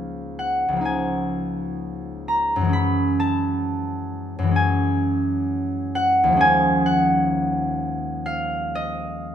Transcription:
Already playing: C#2 F3 A#3 D#4 F5
0.39 F#5
0.68 C#2
0.73 F3 A#3
0.81 D#4
0.85 G#5
2.28 A#5
2.56 F#2
2.61 E3 G#3
2.69 C#4
2.73 B5
3.20 A5
4.39 F#2 E3
4.47 G#3
4.51 C#4
4.56 G#5
5.95 F#5
6.24 D#2
6.28 F3
6.33 G#3
6.37 C#4 G#5
6.86 F#5
8.26 F5
8.75 D#5

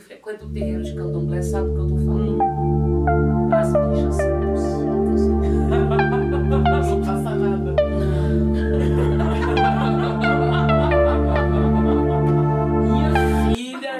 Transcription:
0.39 D2 D3 A3 F4 A4
0.61 D5
2.40 G5
3.07 F5
3.52 E5
3.75 D5
3.97 G4
4.19 D5
5.99 G5
6.66 F5
7.56 D2 D3 A3 F4 A4
7.78 D5
9.57 G5
10.24 F5
10.69 E5
10.91 D5
11.36 D5
13.15 G5

